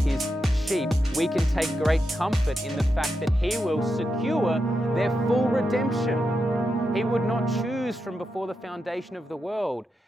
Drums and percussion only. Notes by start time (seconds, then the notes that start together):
0.08 snare
0.20 snare, closed hi-hat, open hi-hat
0.44 kick, snare, closed hi-hat
0.67 closed hi-hat, open hi-hat
0.91 kick, closed hi-hat
1.04 snare
1.14 closed hi-hat, open hi-hat
1.38 kick, snare, closed hi-hat
1.62 snare, closed hi-hat, open hi-hat
1.85 kick, open hi-hat
2.09 closed hi-hat, open hi-hat
2.33 kick, snare, closed hi-hat
2.44 closed hi-hat
2.56 closed hi-hat, open hi-hat
2.68 snare
2.80 kick, snare, closed hi-hat
3.03 snare, closed hi-hat, open hi-hat
3.27 kick
3.51 snare, closed hi-hat, open hi-hat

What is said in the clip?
his sheep, we can take great comfort in the fact that he will secure their full redemption. He would not choose from before the foundation of the world